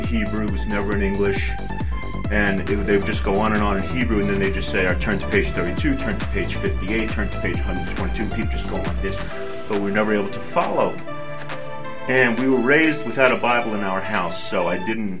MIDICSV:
0, 0, Header, 1, 7, 480
1, 0, Start_track
1, 0, Key_signature, 0, "minor"
1, 0, Tempo, 441176
1, 523, Time_signature, 4, 2, 24, 8
1, 16242, End_track
2, 0, Start_track
2, 0, Title_t, "Supersaw synth"
2, 0, Program_c, 0, 81
2, 161, Note_on_c, 0, 76, 95
2, 402, Note_off_c, 0, 76, 0
2, 521, Note_on_c, 0, 81, 103
2, 842, Note_off_c, 0, 81, 0
2, 1001, Note_on_c, 0, 81, 96
2, 1242, Note_off_c, 0, 81, 0
2, 1361, Note_on_c, 0, 79, 96
2, 1682, Note_off_c, 0, 79, 0
2, 1842, Note_on_c, 0, 81, 89
2, 2002, Note_off_c, 0, 81, 0
2, 2081, Note_on_c, 0, 84, 95
2, 2322, Note_off_c, 0, 84, 0
2, 2441, Note_on_c, 0, 76, 103
2, 2762, Note_off_c, 0, 76, 0
2, 2922, Note_on_c, 0, 76, 94
2, 3163, Note_off_c, 0, 76, 0
2, 3281, Note_on_c, 0, 74, 97
2, 3602, Note_off_c, 0, 74, 0
2, 3761, Note_on_c, 0, 76, 90
2, 3922, Note_off_c, 0, 76, 0
2, 4001, Note_on_c, 0, 76, 98
2, 4242, Note_off_c, 0, 76, 0
2, 4361, Note_on_c, 0, 74, 105
2, 4682, Note_off_c, 0, 74, 0
2, 4841, Note_on_c, 0, 74, 94
2, 5082, Note_off_c, 0, 74, 0
2, 5202, Note_on_c, 0, 72, 95
2, 5523, Note_off_c, 0, 72, 0
2, 5683, Note_on_c, 0, 74, 88
2, 5843, Note_off_c, 0, 74, 0
2, 5923, Note_on_c, 0, 76, 102
2, 6163, Note_off_c, 0, 76, 0
2, 6283, Note_on_c, 0, 76, 106
2, 6603, Note_off_c, 0, 76, 0
2, 6763, Note_on_c, 0, 76, 97
2, 7003, Note_off_c, 0, 76, 0
2, 7124, Note_on_c, 0, 74, 100
2, 7443, Note_off_c, 0, 74, 0
2, 7602, Note_on_c, 0, 76, 90
2, 7763, Note_off_c, 0, 76, 0
2, 7841, Note_on_c, 0, 76, 99
2, 8082, Note_off_c, 0, 76, 0
2, 8202, Note_on_c, 0, 79, 104
2, 8522, Note_off_c, 0, 79, 0
2, 8681, Note_on_c, 0, 79, 96
2, 8922, Note_off_c, 0, 79, 0
2, 9043, Note_on_c, 0, 77, 96
2, 9363, Note_off_c, 0, 77, 0
2, 9523, Note_on_c, 0, 76, 90
2, 9683, Note_off_c, 0, 76, 0
2, 9763, Note_on_c, 0, 74, 103
2, 10003, Note_off_c, 0, 74, 0
2, 10122, Note_on_c, 0, 76, 101
2, 10443, Note_off_c, 0, 76, 0
2, 10601, Note_on_c, 0, 76, 91
2, 10842, Note_off_c, 0, 76, 0
2, 10962, Note_on_c, 0, 74, 95
2, 11283, Note_off_c, 0, 74, 0
2, 11443, Note_on_c, 0, 76, 86
2, 11603, Note_off_c, 0, 76, 0
2, 11683, Note_on_c, 0, 76, 94
2, 11923, Note_off_c, 0, 76, 0
2, 12042, Note_on_c, 0, 74, 101
2, 12363, Note_off_c, 0, 74, 0
2, 12523, Note_on_c, 0, 74, 93
2, 12763, Note_off_c, 0, 74, 0
2, 12882, Note_on_c, 0, 72, 94
2, 13202, Note_off_c, 0, 72, 0
2, 13364, Note_on_c, 0, 74, 87
2, 13523, Note_off_c, 0, 74, 0
2, 13602, Note_on_c, 0, 76, 96
2, 13842, Note_off_c, 0, 76, 0
2, 13962, Note_on_c, 0, 76, 102
2, 14283, Note_off_c, 0, 76, 0
2, 14442, Note_on_c, 0, 76, 92
2, 14682, Note_off_c, 0, 76, 0
2, 14802, Note_on_c, 0, 74, 92
2, 15123, Note_off_c, 0, 74, 0
2, 15282, Note_on_c, 0, 76, 86
2, 15442, Note_off_c, 0, 76, 0
2, 15521, Note_on_c, 0, 76, 92
2, 15762, Note_off_c, 0, 76, 0
2, 15881, Note_on_c, 0, 81, 102
2, 16202, Note_off_c, 0, 81, 0
2, 16242, End_track
3, 0, Start_track
3, 0, Title_t, "Synth pluck"
3, 0, Program_c, 1, 84
3, 10124, Note_on_c, 1, 67, 99
3, 10748, Note_off_c, 1, 67, 0
3, 10843, Note_on_c, 1, 71, 90
3, 11707, Note_off_c, 1, 71, 0
3, 12523, Note_on_c, 1, 72, 89
3, 13147, Note_off_c, 1, 72, 0
3, 13242, Note_on_c, 1, 72, 90
3, 13866, Note_off_c, 1, 72, 0
3, 13964, Note_on_c, 1, 69, 99
3, 14587, Note_off_c, 1, 69, 0
3, 14683, Note_on_c, 1, 72, 93
3, 15547, Note_off_c, 1, 72, 0
3, 16242, End_track
4, 0, Start_track
4, 0, Title_t, "String section"
4, 0, Program_c, 2, 48
4, 2442, Note_on_c, 2, 64, 89
4, 2443, Note_on_c, 2, 50, 81
4, 2443, Note_on_c, 2, 55, 74
4, 2443, Note_on_c, 2, 59, 71
4, 4344, Note_off_c, 2, 55, 0
4, 4344, Note_off_c, 2, 59, 0
4, 4362, Note_on_c, 2, 52, 73
4, 4362, Note_on_c, 2, 57, 77
4, 6244, Note_off_c, 2, 50, 0
4, 6263, Note_off_c, 2, 52, 0
4, 6283, Note_on_c, 2, 48, 82
4, 6283, Note_on_c, 2, 59, 73
4, 8159, Note_off_c, 2, 64, 0
4, 8184, Note_off_c, 2, 48, 0
4, 8184, Note_off_c, 2, 59, 0
4, 8203, Note_on_c, 2, 50, 83
4, 8203, Note_on_c, 2, 55, 75
4, 8203, Note_on_c, 2, 67, 89
4, 10079, Note_off_c, 2, 57, 0
4, 10104, Note_off_c, 2, 50, 0
4, 10104, Note_off_c, 2, 55, 0
4, 10104, Note_off_c, 2, 67, 0
4, 10122, Note_on_c, 2, 50, 78
4, 10123, Note_on_c, 2, 59, 72
4, 10123, Note_on_c, 2, 64, 74
4, 10123, Note_on_c, 2, 67, 85
4, 12024, Note_off_c, 2, 59, 0
4, 12024, Note_off_c, 2, 67, 0
4, 12043, Note_on_c, 2, 57, 72
4, 12043, Note_on_c, 2, 69, 88
4, 13924, Note_off_c, 2, 50, 0
4, 13944, Note_off_c, 2, 57, 0
4, 13944, Note_off_c, 2, 69, 0
4, 13964, Note_on_c, 2, 48, 77
4, 13964, Note_on_c, 2, 69, 87
4, 15839, Note_off_c, 2, 64, 0
4, 15864, Note_off_c, 2, 48, 0
4, 15882, Note_on_c, 2, 50, 79
4, 15882, Note_on_c, 2, 57, 75
4, 15882, Note_on_c, 2, 67, 71
4, 16242, Note_off_c, 2, 50, 0
4, 16242, Note_off_c, 2, 57, 0
4, 16242, Note_off_c, 2, 67, 0
4, 16242, Note_off_c, 2, 69, 0
4, 16242, End_track
5, 0, Start_track
5, 0, Title_t, "Analog synth bass"
5, 0, Program_c, 3, 38
5, 162, Note_on_c, 3, 33, 84
5, 254, Note_off_c, 3, 33, 0
5, 283, Note_on_c, 3, 33, 100
5, 374, Note_off_c, 3, 33, 0
5, 403, Note_on_c, 3, 33, 91
5, 494, Note_off_c, 3, 33, 0
5, 643, Note_on_c, 3, 31, 86
5, 734, Note_off_c, 3, 31, 0
5, 763, Note_on_c, 3, 31, 99
5, 854, Note_off_c, 3, 31, 0
5, 884, Note_on_c, 3, 31, 90
5, 974, Note_off_c, 3, 31, 0
5, 1124, Note_on_c, 3, 31, 86
5, 1214, Note_off_c, 3, 31, 0
5, 1243, Note_on_c, 3, 31, 96
5, 1334, Note_off_c, 3, 31, 0
5, 1363, Note_on_c, 3, 31, 93
5, 1454, Note_off_c, 3, 31, 0
5, 1604, Note_on_c, 3, 31, 82
5, 1694, Note_off_c, 3, 31, 0
5, 1724, Note_on_c, 3, 31, 101
5, 1814, Note_off_c, 3, 31, 0
5, 1844, Note_on_c, 3, 31, 93
5, 1934, Note_off_c, 3, 31, 0
5, 2084, Note_on_c, 3, 31, 85
5, 2175, Note_off_c, 3, 31, 0
5, 2204, Note_on_c, 3, 31, 102
5, 2294, Note_off_c, 3, 31, 0
5, 2323, Note_on_c, 3, 31, 92
5, 2414, Note_off_c, 3, 31, 0
5, 2563, Note_on_c, 3, 40, 86
5, 2654, Note_off_c, 3, 40, 0
5, 2683, Note_on_c, 3, 40, 103
5, 2774, Note_off_c, 3, 40, 0
5, 2803, Note_on_c, 3, 40, 89
5, 2894, Note_off_c, 3, 40, 0
5, 3044, Note_on_c, 3, 40, 82
5, 3134, Note_off_c, 3, 40, 0
5, 3162, Note_on_c, 3, 40, 98
5, 3253, Note_off_c, 3, 40, 0
5, 3284, Note_on_c, 3, 40, 88
5, 3374, Note_off_c, 3, 40, 0
5, 3524, Note_on_c, 3, 40, 85
5, 3614, Note_off_c, 3, 40, 0
5, 3644, Note_on_c, 3, 40, 96
5, 3734, Note_off_c, 3, 40, 0
5, 3764, Note_on_c, 3, 40, 92
5, 3854, Note_off_c, 3, 40, 0
5, 4004, Note_on_c, 3, 40, 89
5, 4094, Note_off_c, 3, 40, 0
5, 4124, Note_on_c, 3, 40, 100
5, 4214, Note_off_c, 3, 40, 0
5, 4244, Note_on_c, 3, 40, 92
5, 4334, Note_off_c, 3, 40, 0
5, 4483, Note_on_c, 3, 38, 87
5, 4574, Note_off_c, 3, 38, 0
5, 4603, Note_on_c, 3, 38, 101
5, 4694, Note_off_c, 3, 38, 0
5, 4725, Note_on_c, 3, 38, 90
5, 4815, Note_off_c, 3, 38, 0
5, 4965, Note_on_c, 3, 38, 87
5, 5055, Note_off_c, 3, 38, 0
5, 5085, Note_on_c, 3, 38, 101
5, 5175, Note_off_c, 3, 38, 0
5, 5205, Note_on_c, 3, 38, 93
5, 5295, Note_off_c, 3, 38, 0
5, 5444, Note_on_c, 3, 38, 87
5, 5534, Note_off_c, 3, 38, 0
5, 5565, Note_on_c, 3, 38, 101
5, 5655, Note_off_c, 3, 38, 0
5, 5684, Note_on_c, 3, 38, 93
5, 5775, Note_off_c, 3, 38, 0
5, 5924, Note_on_c, 3, 38, 87
5, 6014, Note_off_c, 3, 38, 0
5, 6044, Note_on_c, 3, 38, 100
5, 6134, Note_off_c, 3, 38, 0
5, 6164, Note_on_c, 3, 38, 89
5, 6254, Note_off_c, 3, 38, 0
5, 6404, Note_on_c, 3, 33, 87
5, 6494, Note_off_c, 3, 33, 0
5, 6525, Note_on_c, 3, 33, 105
5, 6615, Note_off_c, 3, 33, 0
5, 6644, Note_on_c, 3, 33, 90
5, 6734, Note_off_c, 3, 33, 0
5, 6884, Note_on_c, 3, 33, 85
5, 6974, Note_off_c, 3, 33, 0
5, 7004, Note_on_c, 3, 33, 97
5, 7095, Note_off_c, 3, 33, 0
5, 7125, Note_on_c, 3, 33, 94
5, 7215, Note_off_c, 3, 33, 0
5, 7363, Note_on_c, 3, 33, 85
5, 7454, Note_off_c, 3, 33, 0
5, 7484, Note_on_c, 3, 33, 104
5, 7574, Note_off_c, 3, 33, 0
5, 7604, Note_on_c, 3, 33, 94
5, 7694, Note_off_c, 3, 33, 0
5, 7843, Note_on_c, 3, 33, 90
5, 7934, Note_off_c, 3, 33, 0
5, 7963, Note_on_c, 3, 33, 102
5, 8054, Note_off_c, 3, 33, 0
5, 8083, Note_on_c, 3, 33, 88
5, 8174, Note_off_c, 3, 33, 0
5, 8323, Note_on_c, 3, 31, 89
5, 8414, Note_off_c, 3, 31, 0
5, 8442, Note_on_c, 3, 31, 99
5, 8533, Note_off_c, 3, 31, 0
5, 8562, Note_on_c, 3, 31, 91
5, 8654, Note_off_c, 3, 31, 0
5, 8802, Note_on_c, 3, 31, 87
5, 8893, Note_off_c, 3, 31, 0
5, 8923, Note_on_c, 3, 31, 100
5, 9014, Note_off_c, 3, 31, 0
5, 9043, Note_on_c, 3, 31, 93
5, 9134, Note_off_c, 3, 31, 0
5, 9283, Note_on_c, 3, 31, 83
5, 9374, Note_off_c, 3, 31, 0
5, 9403, Note_on_c, 3, 31, 103
5, 9494, Note_off_c, 3, 31, 0
5, 9522, Note_on_c, 3, 31, 94
5, 9614, Note_off_c, 3, 31, 0
5, 9762, Note_on_c, 3, 31, 90
5, 9853, Note_off_c, 3, 31, 0
5, 9883, Note_on_c, 3, 31, 102
5, 9974, Note_off_c, 3, 31, 0
5, 10003, Note_on_c, 3, 29, 93
5, 10094, Note_off_c, 3, 29, 0
5, 16242, End_track
6, 0, Start_track
6, 0, Title_t, "Downlifter"
6, 0, Program_c, 4, 103
6, 10122, Note_on_c, 4, 60, 68
6, 13963, Note_off_c, 4, 60, 0
6, 16242, End_track
7, 0, Start_track
7, 0, Title_t, "Drums"
7, 42, Note_on_c, 9, 36, 126
7, 43, Note_on_c, 9, 42, 62
7, 151, Note_off_c, 9, 36, 0
7, 151, Note_off_c, 9, 42, 0
7, 283, Note_on_c, 9, 46, 109
7, 391, Note_off_c, 9, 46, 0
7, 402, Note_on_c, 9, 42, 65
7, 511, Note_off_c, 9, 42, 0
7, 522, Note_on_c, 9, 36, 116
7, 522, Note_on_c, 9, 42, 61
7, 631, Note_off_c, 9, 36, 0
7, 631, Note_off_c, 9, 42, 0
7, 762, Note_on_c, 9, 46, 106
7, 871, Note_off_c, 9, 46, 0
7, 882, Note_on_c, 9, 42, 61
7, 991, Note_off_c, 9, 42, 0
7, 1002, Note_on_c, 9, 36, 114
7, 1002, Note_on_c, 9, 42, 64
7, 1111, Note_off_c, 9, 36, 0
7, 1111, Note_off_c, 9, 42, 0
7, 1242, Note_on_c, 9, 46, 109
7, 1350, Note_off_c, 9, 46, 0
7, 1362, Note_on_c, 9, 42, 61
7, 1471, Note_off_c, 9, 42, 0
7, 1482, Note_on_c, 9, 36, 119
7, 1482, Note_on_c, 9, 42, 58
7, 1590, Note_off_c, 9, 36, 0
7, 1591, Note_off_c, 9, 42, 0
7, 1722, Note_on_c, 9, 46, 108
7, 1830, Note_off_c, 9, 46, 0
7, 1841, Note_on_c, 9, 42, 62
7, 1950, Note_off_c, 9, 42, 0
7, 1962, Note_on_c, 9, 36, 125
7, 1962, Note_on_c, 9, 42, 62
7, 2071, Note_off_c, 9, 36, 0
7, 2071, Note_off_c, 9, 42, 0
7, 2202, Note_on_c, 9, 46, 106
7, 2310, Note_off_c, 9, 46, 0
7, 2323, Note_on_c, 9, 42, 60
7, 2431, Note_off_c, 9, 42, 0
7, 2442, Note_on_c, 9, 36, 115
7, 2442, Note_on_c, 9, 42, 58
7, 2550, Note_off_c, 9, 36, 0
7, 2551, Note_off_c, 9, 42, 0
7, 2682, Note_on_c, 9, 46, 100
7, 2790, Note_off_c, 9, 46, 0
7, 2802, Note_on_c, 9, 42, 62
7, 2911, Note_off_c, 9, 42, 0
7, 2922, Note_on_c, 9, 36, 117
7, 2922, Note_on_c, 9, 39, 114
7, 2922, Note_on_c, 9, 42, 62
7, 3031, Note_off_c, 9, 36, 0
7, 3031, Note_off_c, 9, 39, 0
7, 3031, Note_off_c, 9, 42, 0
7, 3162, Note_on_c, 9, 46, 102
7, 3271, Note_off_c, 9, 46, 0
7, 3282, Note_on_c, 9, 42, 64
7, 3390, Note_off_c, 9, 42, 0
7, 3402, Note_on_c, 9, 36, 112
7, 3402, Note_on_c, 9, 42, 58
7, 3511, Note_off_c, 9, 36, 0
7, 3511, Note_off_c, 9, 42, 0
7, 3642, Note_on_c, 9, 46, 107
7, 3750, Note_off_c, 9, 46, 0
7, 3761, Note_on_c, 9, 42, 62
7, 3870, Note_off_c, 9, 42, 0
7, 3881, Note_on_c, 9, 39, 108
7, 3881, Note_on_c, 9, 42, 60
7, 3882, Note_on_c, 9, 36, 116
7, 3990, Note_off_c, 9, 39, 0
7, 3990, Note_off_c, 9, 42, 0
7, 3991, Note_off_c, 9, 36, 0
7, 4121, Note_on_c, 9, 46, 101
7, 4230, Note_off_c, 9, 46, 0
7, 4242, Note_on_c, 9, 42, 62
7, 4351, Note_off_c, 9, 42, 0
7, 4362, Note_on_c, 9, 36, 108
7, 4362, Note_on_c, 9, 42, 61
7, 4471, Note_off_c, 9, 36, 0
7, 4471, Note_off_c, 9, 42, 0
7, 4602, Note_on_c, 9, 46, 99
7, 4710, Note_off_c, 9, 46, 0
7, 4722, Note_on_c, 9, 39, 34
7, 4722, Note_on_c, 9, 42, 62
7, 4831, Note_off_c, 9, 39, 0
7, 4831, Note_off_c, 9, 42, 0
7, 4842, Note_on_c, 9, 39, 115
7, 4842, Note_on_c, 9, 42, 66
7, 4843, Note_on_c, 9, 36, 106
7, 4951, Note_off_c, 9, 36, 0
7, 4951, Note_off_c, 9, 39, 0
7, 4951, Note_off_c, 9, 42, 0
7, 5082, Note_on_c, 9, 46, 100
7, 5191, Note_off_c, 9, 46, 0
7, 5203, Note_on_c, 9, 42, 66
7, 5312, Note_off_c, 9, 42, 0
7, 5323, Note_on_c, 9, 36, 108
7, 5323, Note_on_c, 9, 42, 60
7, 5432, Note_off_c, 9, 36, 0
7, 5432, Note_off_c, 9, 42, 0
7, 5563, Note_on_c, 9, 46, 102
7, 5672, Note_off_c, 9, 46, 0
7, 5683, Note_on_c, 9, 42, 66
7, 5792, Note_off_c, 9, 42, 0
7, 5803, Note_on_c, 9, 36, 116
7, 5803, Note_on_c, 9, 39, 112
7, 5803, Note_on_c, 9, 42, 65
7, 5911, Note_off_c, 9, 39, 0
7, 5911, Note_off_c, 9, 42, 0
7, 5912, Note_off_c, 9, 36, 0
7, 6043, Note_on_c, 9, 46, 101
7, 6151, Note_off_c, 9, 46, 0
7, 6163, Note_on_c, 9, 42, 64
7, 6272, Note_off_c, 9, 42, 0
7, 6283, Note_on_c, 9, 36, 110
7, 6283, Note_on_c, 9, 42, 66
7, 6391, Note_off_c, 9, 36, 0
7, 6391, Note_off_c, 9, 42, 0
7, 6523, Note_on_c, 9, 46, 103
7, 6631, Note_off_c, 9, 46, 0
7, 6643, Note_on_c, 9, 42, 67
7, 6752, Note_off_c, 9, 42, 0
7, 6763, Note_on_c, 9, 36, 111
7, 6763, Note_on_c, 9, 39, 119
7, 6763, Note_on_c, 9, 42, 69
7, 6871, Note_off_c, 9, 36, 0
7, 6872, Note_off_c, 9, 39, 0
7, 6872, Note_off_c, 9, 42, 0
7, 7003, Note_on_c, 9, 46, 100
7, 7112, Note_off_c, 9, 46, 0
7, 7123, Note_on_c, 9, 42, 69
7, 7231, Note_off_c, 9, 42, 0
7, 7243, Note_on_c, 9, 36, 109
7, 7243, Note_on_c, 9, 42, 63
7, 7352, Note_off_c, 9, 36, 0
7, 7352, Note_off_c, 9, 42, 0
7, 7483, Note_on_c, 9, 46, 100
7, 7592, Note_off_c, 9, 46, 0
7, 7603, Note_on_c, 9, 42, 70
7, 7711, Note_off_c, 9, 42, 0
7, 7723, Note_on_c, 9, 36, 111
7, 7723, Note_on_c, 9, 39, 118
7, 7723, Note_on_c, 9, 42, 65
7, 7831, Note_off_c, 9, 36, 0
7, 7832, Note_off_c, 9, 39, 0
7, 7832, Note_off_c, 9, 42, 0
7, 7963, Note_on_c, 9, 46, 101
7, 8071, Note_off_c, 9, 46, 0
7, 8083, Note_on_c, 9, 42, 70
7, 8192, Note_off_c, 9, 42, 0
7, 8202, Note_on_c, 9, 36, 115
7, 8203, Note_on_c, 9, 42, 69
7, 8311, Note_off_c, 9, 36, 0
7, 8312, Note_off_c, 9, 42, 0
7, 8442, Note_on_c, 9, 46, 100
7, 8551, Note_off_c, 9, 46, 0
7, 8562, Note_on_c, 9, 39, 36
7, 8562, Note_on_c, 9, 42, 68
7, 8671, Note_off_c, 9, 39, 0
7, 8671, Note_off_c, 9, 42, 0
7, 8682, Note_on_c, 9, 36, 112
7, 8683, Note_on_c, 9, 39, 120
7, 8683, Note_on_c, 9, 42, 72
7, 8791, Note_off_c, 9, 36, 0
7, 8791, Note_off_c, 9, 39, 0
7, 8791, Note_off_c, 9, 42, 0
7, 8922, Note_on_c, 9, 46, 106
7, 9031, Note_off_c, 9, 46, 0
7, 9042, Note_on_c, 9, 42, 72
7, 9151, Note_off_c, 9, 42, 0
7, 9162, Note_on_c, 9, 36, 106
7, 9162, Note_on_c, 9, 42, 64
7, 9271, Note_off_c, 9, 36, 0
7, 9271, Note_off_c, 9, 42, 0
7, 9402, Note_on_c, 9, 46, 103
7, 9511, Note_off_c, 9, 46, 0
7, 9521, Note_on_c, 9, 42, 70
7, 9630, Note_off_c, 9, 42, 0
7, 9641, Note_on_c, 9, 39, 108
7, 9641, Note_on_c, 9, 42, 67
7, 9642, Note_on_c, 9, 36, 117
7, 9750, Note_off_c, 9, 39, 0
7, 9750, Note_off_c, 9, 42, 0
7, 9751, Note_off_c, 9, 36, 0
7, 9882, Note_on_c, 9, 46, 98
7, 9990, Note_off_c, 9, 46, 0
7, 10002, Note_on_c, 9, 39, 83
7, 10002, Note_on_c, 9, 42, 69
7, 10111, Note_off_c, 9, 39, 0
7, 10111, Note_off_c, 9, 42, 0
7, 10122, Note_on_c, 9, 49, 76
7, 10231, Note_off_c, 9, 49, 0
7, 10603, Note_on_c, 9, 39, 118
7, 10711, Note_off_c, 9, 39, 0
7, 11562, Note_on_c, 9, 39, 115
7, 11671, Note_off_c, 9, 39, 0
7, 12402, Note_on_c, 9, 39, 35
7, 12511, Note_off_c, 9, 39, 0
7, 12522, Note_on_c, 9, 39, 121
7, 12630, Note_off_c, 9, 39, 0
7, 13481, Note_on_c, 9, 39, 117
7, 13590, Note_off_c, 9, 39, 0
7, 14441, Note_on_c, 9, 39, 115
7, 14550, Note_off_c, 9, 39, 0
7, 15401, Note_on_c, 9, 39, 118
7, 15510, Note_off_c, 9, 39, 0
7, 16242, End_track
0, 0, End_of_file